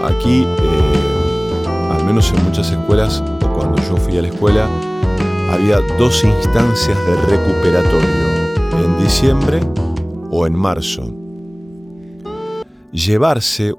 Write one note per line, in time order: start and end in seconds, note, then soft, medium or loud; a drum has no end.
0.00 0.16 F3 medium
0.00 0.16 A3 medium
0.00 0.17 G4 medium
0.00 0.17 E5 medium
0.08 1.68 A4 loud
0.08 kick medium
0.08 closed hi-hat medium
0.23 0.54 F2 medium
0.23 closed hi-hat medium
0.44 closed hi-hat soft
0.58 1.59 F3 medium
0.58 1.59 A3 medium
0.58 1.59 E4 medium
0.58 0.67 F#4 medium
0.58 kick medium
0.58 closed hi-hat medium
0.67 1.63 G4 medium
0.78 0.92 C2 medium
0.78 kick medium
0.78 closed hi-hat soft
0.94 1.03 E2 soft
0.94 snare loud
0.94 closed hi-hat medium
1.16 1.28 E2 medium
1.28 open hi-hat soft
1.49 1.63 E2 medium
1.49 snare soft
1.49 closed hi-hat soft
1.64 1.95 F2 loud
1.64 2.98 E3 medium
1.64 2.99 A3 medium
1.64 2.99 E4 medium
1.64 2.22 G4 medium
1.64 3.00 G4 medium
1.64 closed hi-hat medium
1.84 closed hi-hat soft
1.99 closed hi-hat medium
2.20 2.80 E2 medium
2.20 2.35 F4 medium
2.20 kick medium
2.20 closed hi-hat soft
2.34 4.09 E4 medium
2.34 snare loud
2.34 closed hi-hat medium
2.56 closed hi-hat soft
2.71 closed hi-hat medium
2.90 kick medium
2.90 closed hi-hat medium
3.06 3.37 D2 medium
3.06 closed hi-hat medium
3.27 closed hi-hat soft
3.41 4.41 F3 medium
3.41 4.42 A3 medium
3.41 4.42 E4 medium
3.41 3.50 G4 medium
3.41 kick medium
3.41 closed hi-hat medium
3.50 4.46 A4 medium
3.61 3.75 E2 loud
3.61 closed hi-hat soft
3.77 snare loud
3.77 closed hi-hat medium
3.97 kick loud
4.11 open hi-hat soft
4.32 snare soft
4.32 closed hi-hat soft
4.47 4.77 E2 loud
4.47 5.80 E3 medium
4.47 5.81 G#3 medium
4.47 5.82 D#4 medium
4.47 4.56 F4 medium
4.47 5.07 F#4 medium
4.47 kick loud
4.47 closed hi-hat medium
4.56 5.85 F#4 medium
4.67 closed hi-hat soft
4.82 closed hi-hat medium
5.03 5.63 F#2 medium
5.03 5.21 A#4 medium
5.03 kick medium
5.03 closed hi-hat soft
5.17 5.77 G#4 medium
5.17 snare loud
5.17 closed hi-hat medium
5.39 closed hi-hat soft
5.54 snare soft
5.54 closed hi-hat medium
5.73 6.47 A#4 medium
5.73 kick medium
5.73 closed hi-hat medium
5.89 6.19 E2 medium
5.89 closed hi-hat medium
6.09 closed hi-hat soft
6.23 7.24 E3 medium
6.23 7.24 G#3 medium
6.23 7.25 D#4 medium
6.23 7.25 F#4 medium
6.23 kick medium
6.23 closed hi-hat medium
6.44 6.57 B1 medium
6.44 6.95 B4 loud
6.44 kick medium
6.44 closed hi-hat soft
6.59 6.69 D#2 soft
6.59 snare loud
6.59 closed hi-hat medium
6.81 6.93 D#2 medium
6.93 7.33 B4 loud
6.93 open hi-hat soft
7.14 7.28 D#2 medium
7.14 snare soft
7.14 closed hi-hat soft
7.29 7.60 E2 loud
7.29 8.63 E3 medium
7.29 8.63 G#3 medium
7.29 8.64 D#4 medium
7.29 8.64 F#4 medium
7.29 8.60 A#4 loud
7.29 closed hi-hat medium
7.49 closed hi-hat soft
7.65 closed hi-hat medium
7.85 8.45 E2 loud
7.85 kick medium
7.85 closed hi-hat soft
8.00 snare loud
8.00 closed hi-hat medium
8.21 closed hi-hat soft
8.36 closed hi-hat medium
8.55 9.78 G#4 medium
8.55 kick medium
8.55 closed hi-hat medium
8.71 9.08 E3 medium
8.71 closed hi-hat medium
9.05 9.36 E2 medium
9.05 10.06 E3 medium
9.05 10.06 G#3 medium
9.05 10.07 D#4 medium
9.05 10.07 F#4 medium
9.05 kick medium
9.05 closed hi-hat medium
9.26 kick medium
9.26 closed hi-hat soft
9.41 9.72 E2 medium
9.41 snare medium
9.41 closed hi-hat medium
9.62 closed hi-hat soft
9.62 high tom medium
9.76 9.95 E2 loud
9.76 mid tom medium
9.76 open hi-hat soft
9.96 closed hi-hat soft
9.96 floor tom medium
10.10 12.63 F3 medium
10.10 12.63 A3 soft
10.14 12.63 E4 medium
10.14 10.22 F#4 soft
10.23 12.63 G4 medium
12.26 12.63 A4 medium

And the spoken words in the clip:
Aquí, eh, al menos en muchas escuelas, o cuando yo fui a la escuela, había dos instancias de recuperatorio, en diciembre o en marzo. Llevarse